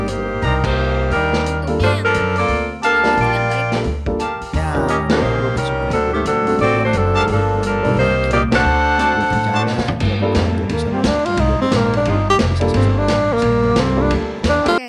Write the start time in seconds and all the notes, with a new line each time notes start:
Already playing: G1
0.08 A#3 D#4 G4 C5, closed hi-hat
0.42 C2 D4 D#4 A#4 C5 D5 A#5, open hi-hat
0.46 G3
0.64 A#3 D#4 G4 C5, kick, crash
1.10 D#2 G3 D4 D#4 A#4, open hi-hat
1.33 snare
1.46 closed hi-hat
1.67 G3 A#3 D4 F4 A4, open hi-hat
1.80 G2, open hi-hat
1.84 A3 D4 F4 C5
2.05 F3 D4 A4 A#4
2.14 F#2, closed hi-hat
2.36 A#3 F4 A4 D5, open hi-hat
2.48 D2, open hi-hat
2.82 D4 G4 A4 A#4 F5 A5, closed hi-hat
3.03 G3 A#3 D4 F4 A#4, snare, open hi-hat
3.17 A#1 F4 A#4 D5, open hi-hat
3.21 G5
3.51 closed hi-hat
3.72 G3 A#3 D4 F4 A4, snare, open hi-hat
3.84 D2, open hi-hat
4.06 G3 A#3 D4 F4 A4, kick
4.20 G4 A#4 F5 A5, closed hi-hat
4.41 muted upright bass stroke, open hi-hat
4.53 D#2 C#4 G4 D#5 A#5, open hi-hat
4.74 G3 C#4 D#4 F4 A#4, kick
4.88 C#4 G4 A#4 D#5, closed hi-hat
5.09 G3 A#3 C#4 D#4 F4 G4 A#4 C5, snare, ride
5.21 A#1
5.56 C2 G3 C#4 D#4 A#4, closed hi-hat
5.90 D2 F#3 C4 D4 A4, open hi-hat
6.14 D#3 A3 C4 G4
6.25 C#2 F#3 C4 D4 A4, closed hi-hat
6.47 A3 C4 D4 F#4 A4, open hi-hat
6.58 A1 C4 F#4 A4 D5, open hi-hat
6.85 A3 D4 F#4 C5
6.93 F#1 F#3 C4 D4 A4, closed hi-hat
7.15 G4 A#4 F5 A5
7.27 G1 D4, open hi-hat
7.32 F3 A#3 A4
7.63 F3 D4 A4 A#4, closed hi-hat
7.83 B1 G3 C4 D#4 A#4 D5, open hi-hat
7.95 C2 A#3 D#4 G4 C5, open hi-hat
8.31 A#3 D#4 G4 D5, closed hi-hat
8.51 C2 D4 F#4 A4 C5 D5 F#5 A5, snare, ride
8.65 D2
8.98 A3 C4 D4 F#4 A4 C5 D5 A5, closed hi-hat
9.20 open hi-hat
9.32 A2, open hi-hat
9.54 F#4 C5 D5 A5
9.67 snare
9.78 C3, snare
9.88 A2, floor tom
10.00 G2, kick, crash
10.22 G3 A#3 D4 F4 A4
10.34 F2 G3 A#3 F4 A4, snare, hi-hat pedal, ride
10.69 D#2 A#3, ride
10.90 G3 A#3 C4 F4 G4, muted upright bass stroke
11.03 D2 D4, snare, hi-hat pedal, ride
11.26 F4, ride
11.37 C2 D#4, ride
11.60 C4, muted upright bass stroke
11.71 A#1 D#3 C4 D4 A#4, snare, hi-hat pedal, ride
11.76 A#3
11.93 D4, ride
12.05 G1 D#3 C4 D4 F4, ride
12.10 D#4
12.30 G4
12.39 F1, snare, hi-hat pedal, ride
12.60 G3 A#3 D4 F4 A4, ride
12.74 G1 C4, ride
12.98 D4
13.08 A1, snare, hi-hat pedal, ride
13.33 A#3
13.42 A#1, ride
13.76 C2 G3 A#3 C4 F4 A4, snare, hi-hat pedal, ride
13.96 G3 A#3 D4 F4 A4
14.02 D4
14.10 D2, ride
14.43 E2, snare, hi-hat pedal, ride
14.49 D4
14.65 G3 A#3 D4 F4 A4, muted upright bass stroke, ride